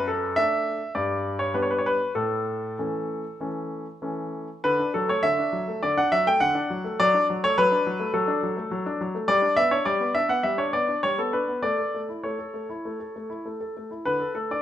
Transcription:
grand piano
Already playing: F#2
0.08 A4
0.36 A3 D4 E5
0.95 G2 D5
1.39 C#5
1.54 G3 B3 D4 B4
1.62 C#5
1.70 B4
1.78 C#5
1.86 B4
2.15 A2 A4
2.78 E3 A3 C#4
3.40 E3 A3 C#4
4.02 E3 A3 C#4
4.64 D3 B4
4.80 D4
4.94 F#3 A4
5.09 A3 C#5
5.23 D3 E5
5.39 D4
5.53 F#3
5.68 A3
5.83 D3 D5
5.97 D4 F#5
6.12 F#3 E5
6.27 A3 G5
6.40 D3 F#5
6.55 D4
6.70 F#3
6.84 A3
7.00 F#3 D5
7.14 D4
7.30 F#3
7.44 A3 C#5
7.58 F#3 B4
7.72 D4
7.86 F#3
7.99 A3
8.14 F#3 A4
8.28 D4
8.43 F#3
8.57 A3
8.71 F#3
8.86 D4
9.01 F#3
9.15 A3
9.28 G3 D5
9.42 D4
9.56 B3 E5
9.71 D4 C#5
9.85 G3 D5
10.00 B3
10.15 D4 E5
10.29 B3 F#5
10.43 G3 E5
10.58 D4 C#5
10.73 B3 D5
10.88 D4
11.03 G3 C#5
11.18 B3 A4
11.33 D4 B4
11.48 B3
11.62 A3 D5
11.78 A4
11.94 A3
12.09 E4
12.23 A3 C#5
12.39 A4
12.54 A3
12.70 E4
12.85 A3
13.00 A4
13.16 A3
13.30 E4
13.45 A3
13.61 A4
13.77 A3
13.91 E4
14.05 D3 B4
14.20 A4
14.35 A3 A4
14.51 D4 D5

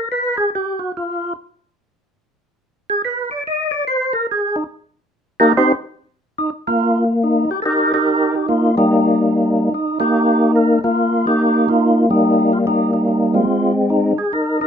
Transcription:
tonewheel organ
0.12 B4
0.37 G#4
0.55 G4
0.79 F#4
0.97 F4
2.90 G#4
3.05 B4
3.31 D5
3.47 D#5
3.71 D5
3.88 C5
4.13 A#4
4.31 G#4
4.56 D#4
5.40 A#3 D#4 G4 A#4
5.57 C4 D#4 G4 C5
6.38 D#4
6.67 A#3 F4
7.24 D#4
7.51 G4
7.62 D#4 G4 A4 A#4
7.94 D#4 G4 A#4
8.35 G4
8.48 A#3 F4
8.77 G3 A#3 D#4
9.74 D#4
10.00 A#3 D#4 G4
10.56 A#4
10.84 A#3 F4
11.27 A#3 D#4 G4
11.68 A#3 F4
12.10 G3 A#3 D#4
12.53 F4
12.67 G3 A#3 D#4
12.93 D#4
13.08 D#4
13.34 G#3 C4 F4
13.90 D#4
14.18 G#4
14.33 D#4 A#4
14.61 D#4 A#4

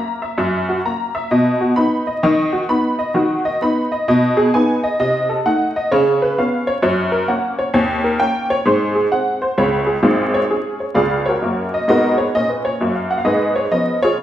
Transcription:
honky-tonk piano
Already playing: A#3 A#5
0.22 E5
0.38 F#2 E5
0.69 F#4
0.86 A#3 A#5
1.15 E5
1.31 B2 D#5
1.61 F#4
1.76 B3 D#4 B5
2.07 D#5
2.23 D#3 D#5
2.53 F#4
2.69 B3 D#4 B5
2.99 D#5
3.14 D#3 F#4
3.45 D#5
3.62 B3 D#4 B5
3.92 D#5
4.08 B2 D#5
4.37 G#4
4.54 B3 D#4 G#5
4.84 D#5
4.99 C3 D#5
5.29 A4
5.46 A3 D#4 F#5
5.76 D#5
5.92 C#3 C#5
6.22 B4
6.38 B3 C#4 F5
6.67 C#5
6.82 F#2 C#5
7.12 A#4
7.28 A#3 C#4 F#5
7.59 C#5
7.74 D#2 C#5
8.04 A#4
8.20 A#3 C#4 G5
8.50 C#5
8.66 G#2 C5
8.95 G#4
9.12 G#3 C4 F#5
9.42 C5
9.58 C#2 C#3 C#5
9.86 G#4
10.03 G#1 G#2 F5
10.34 C#5
10.50 G#3 C#4 G#4
10.80 C#5
10.95 C#2 C#3 F4 G#4 D5 F5
11.26 F#4 A#4 C#5
11.42 F#2 A#3
11.74 D#5
11.88 G#2 B3 F#4 A#4 D#5
12.18 C#5
12.35 A#2 C#4 D#5
12.49 B4
12.65 C#5
12.81 F#2 A#3
12.95 F5
13.11 F#5
13.18 F5
13.25 G#2 G#4 B4 D#5
13.56 C#5
13.71 F3 B3 C#4 D#5
14.02 F4 G#4 C#5
14.18 C#3

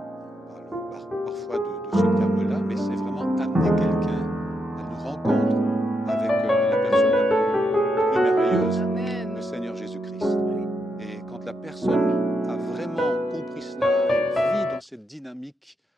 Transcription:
upright piano
Already playing: A#2 F3 G#3 C4 C#4 D#4
0.72 F4
1.11 G4
1.53 G#4
1.93 G2 F3 A3
1.98 A#3
2.78 D4
3.20 C4
3.55 E2 D3
3.62 F3 G#3
5.25 A2 G#3 B3
5.29 C#4
6.08 E5
6.29 D5
6.49 C#5
6.72 B4
6.90 A3 C#4 C#5
7.13 B4
7.31 A4
7.54 G4
7.74 G#4
7.97 A4
8.16 F#4
8.37 E4
8.51 F#2 F#3
8.59 A#3 E4
10.21 G#3 C#4 F#4
11.82 B2 F#3
11.87 A3 C#4
11.91 D4 E4
12.98 B4
13.82 C#5
14.09 D5
14.36 E5

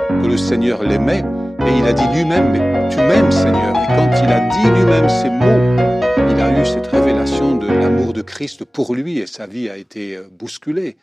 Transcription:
grand piano
Already playing: A#4 C#5
0.09 F#1 F#2
0.47 F#3 A#3 C#4
0.85 C#2 C#3
1.23 F#3 A#3 C#4
1.59 C#2 C#3 G#4 B4
1.83 B4 D5
1.98 F3 B3 D4 F5 G#5
2.35 F#1 F#2 C#5 F5
2.59 B4 D#5
2.73 F#3 A#3 C#4 C#5 F5
2.98 B4 D#5
3.13 F#1 F#2 A#4 C#5
3.36 C#5 E5
3.52 F#3 A#3 E4 F#5 A#5
3.75 E5 G#5
3.88 B1 B2 D#5 F#5
4.12 C#5 F5
4.27 F#3 A#3 D#4 D#5 F#5
4.50 F#5 A#5
4.63 A#1 A#2 F#4 A#4
4.88 A#4 C#5
5.03 F#3 A#3 F#4 C#5 F#5
5.40 B1 B2 B4 D#5
5.78 F#3 A#3 F#4 C#5 F5
6.02 B4 D#5
6.17 C#2 C#3 A#4 C#5
6.41 C#5 F5
6.55 F#3 A#3 F#4 B4 D#5
6.92 C#2 C#3 G#4 C#5
7.31 F3 B3 D#4 F4 G#4
7.68 F#2 C#3 A#3 C#4 F#4 A#4

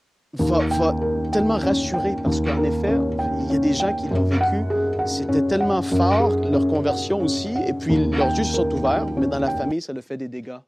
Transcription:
felt piano
0.39 D#2
0.71 G5
1.01 A#4
1.33 G5
1.63 C#4
1.94 G5
2.26 D#2
2.57 A#4
2.88 C#4
3.19 G5
3.50 C#4
3.80 G5
4.11 F#2
4.41 F#5
4.70 G#4
4.99 F#5
5.29 C#4
5.60 F#5
5.92 F#2
6.20 G#4
6.53 C#4
6.87 F#5
7.20 C#4
7.56 F#5
7.89 D#2
8.21 G5
8.54 A#4
8.85 G5
9.17 C#4
9.47 G5

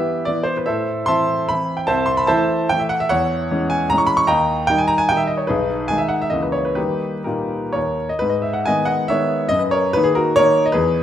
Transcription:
grand piano
Already playing: E3 B3 E4 G4 B4 E5
0.25 E3 B3 E4 D5
0.44 C5
0.57 B4
0.66 A2 A4 C5 E5
1.06 E3 C4 E4 E5 A5 C6
1.49 E3 C4 E4 B5
1.77 G5
1.87 C2 C5 E5 A5
2.06 C6
2.17 B5
2.27 E3 A3 E4 C5 E5 A5
2.69 E3 A3 E4 G5
2.79 E5
2.89 F#5
3.00 E5
3.09 E2 C#5 F#5
3.51 E3 G#3 C#4
3.70 G#5
3.90 E3 G#3 C#4 A#5
3.98 C#6
4.07 B5
4.17 C#6
4.27 D#2 D#5 G5 A#5
4.67 D#3 G3 D#4 G5
4.78 G#5
4.88 A#5
4.98 G#5
5.09 D#3 G3 D#4 G5
5.17 E5
5.27 D#5
5.37 C#5
5.47 B1 D#4 G#4 B4
5.88 D#3 G#3 D#4 G#5
5.98 E5
6.09 F#5
6.22 E5
6.30 C#2 E3 A#3 D#5
6.42 B4
6.52 C#5
6.65 B4
6.75 D#3 G3 A#3 D#4 G4 B4
7.24 A#2 D#4 G4 A#4
7.73 D#2 A#4 C#5
8.09 D#5
8.19 G#2 B4
8.30 D#5
8.42 E5
8.53 F#5
8.65 D#3 G#3 B3 D#5 G#5
8.85 D#5 F#5
9.08 D#3 G#3 B3 C#5 E5
9.49 F#2 D#5
9.59 B4
9.71 A#4 C#5
9.93 D#3 A#3 D#4 B4
10.04 G#4
10.15 F#4 A#4
10.36 D#3 A#3 D#4 A#4 C#5
10.66 D#5
10.72 E2 G#4 B4

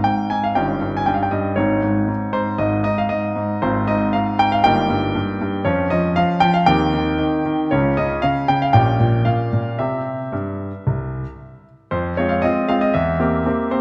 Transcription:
grand piano
Already playing: C4 D#4
0.04 G#2 G5
0.30 G#2 G#5
0.44 F5
0.55 G1 G2 C#4 D#4 G5
0.81 G2
0.97 G#5
1.06 G2 G5
1.14 F5
1.23 G5
1.31 G2 D#5
1.56 G#1 G#2 C4 D#4 C#5
1.83 G#2
2.08 G#2
2.33 G#2 C5
2.58 G#1 G#2 D#5
2.84 G#2 D#5
2.98 F5
3.09 G#2 D#5
3.36 G#2
3.62 G#1 G#2 C4 F4 C5
3.87 G#2 D#5
4.13 G#2 F5
4.39 G#2 G5
4.52 F5
4.64 G1 G2 A#3 D#4 G5
4.90 G2
5.15 G2
5.41 G2
5.65 F2 F3 C#4 F4 C#5
5.90 F3 D#5
6.16 F3 F5
6.40 F3 G5
6.54 F5
6.66 D#2 D#3 C4 G4 G5
6.94 D#3
7.19 D#3
7.46 D#3
7.71 C#2 C#3 C#4 F4 C#5
7.97 C#3 D#5
8.22 C#3 F5
8.48 C#3 G5
8.62 F5
8.73 A#1 A#2 C#4 G4 G5
9.00 A#2
9.25 A#2 F5
9.53 A#2
9.79 C3 C4 G4 E5
10.32 G2
10.87 C2
11.91 F2 C5
12.17 G#3 C4 F4 C#5
12.29 F5
12.42 G#3 C4 F4 D#5
12.68 G#3 C4 F4 F5
12.81 D#5
12.94 E2 E5
13.19 A#3 C4 G4
13.46 A#3 C4 G4
13.71 A#3 C4 G4 C5

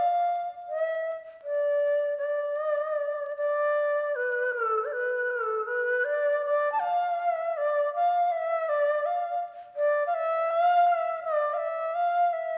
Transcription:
shakuhachi
Already playing: F5
0.69 E5
1.43 D5
2.18 D5
3.37 D5
4.16 B4
4.52 A4
4.85 D5
4.93 B4
5.31 A4
5.67 B4
6.04 D5
6.45 D5
6.72 A5
6.81 F5
7.19 E5
7.57 D5
7.95 F5
8.32 E5
8.69 D5
9.06 F5
9.76 D5
10.07 F5
10.14 E5
10.51 F5
10.87 E5
11.24 D5
11.54 E5 F5
11.95 F5
12.33 E5

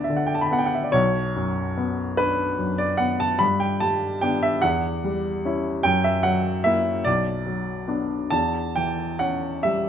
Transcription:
grand piano
Already playing: D2 D3 B3 D4 D5 E5 F#5 G5
0.04 E5
0.10 D3
0.17 F#5
0.27 G5
0.35 A5
0.41 B5
0.47 A5
0.51 B3 F#5
0.59 G5
0.66 F#5
0.75 E5
0.83 D5
0.92 B1 C#5
1.36 F#2
1.78 B3
2.17 D4 B4
2.59 F#2
2.78 D5
2.97 B3 F#5
3.20 A5
3.39 G2 B5
3.60 G5
3.80 G3 A5
4.21 B3 D4 G5
4.43 E5
4.62 E2 F#5
5.04 G3
5.45 C#4 E4
5.83 F#2 G5
6.04 E5
6.23 F#3 F#5
6.64 A#3 E4 E5
7.04 B1 D5
7.46 F#3
7.88 B3 D4
8.30 E2 A5
8.76 E3 G5
9.19 C#4 F#5
9.63 G3 E5

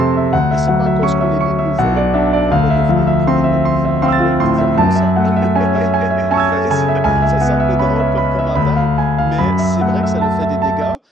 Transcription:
grand piano
Already playing: F2 A3 C4 A4 E5 F5 A5 E6 A6
0.00 C3 C6
0.17 E5
0.33 D2 F#5
0.51 E5
0.68 F#3 F#5
0.86 E5
1.02 C#4 C#6
1.21 E5
1.40 C#6
1.59 E5
1.78 B1 F#5
1.96 D5
2.14 D4 E5
2.33 D5
2.51 D2 F5
2.70 E5
2.89 F3 F5
3.07 E5
3.27 C4 C6
3.44 E5
3.65 C6
3.85 E5
4.02 C4 F5 C6
4.08 E6
4.12 A6
4.19 F4
4.40 A2 C6
4.58 E5
4.78 F#2 A5
4.96 E5
5.16 A3 F#5
5.36 E5
5.55 C#4 G#5
5.75 E5
5.94 G#5
6.10 E5
6.30 C#4 G#5 A5 C#6
6.37 E6 G#6
6.51 A4
6.70 C#3 G#5
6.88 E5
7.04 C#2 G#5
7.22 E5
7.41 B3 F#5
7.60 E5
7.79 C#4 B5
8.00 E5
8.18 B5
8.39 E5
8.55 D2 B5
8.76 F5
8.98 G#5
9.18 F5
9.38 F#2 B5
9.59 E5
9.81 A3 F#5
10.03 E5
10.21 A5
10.42 E5
10.62 A5
10.81 E5

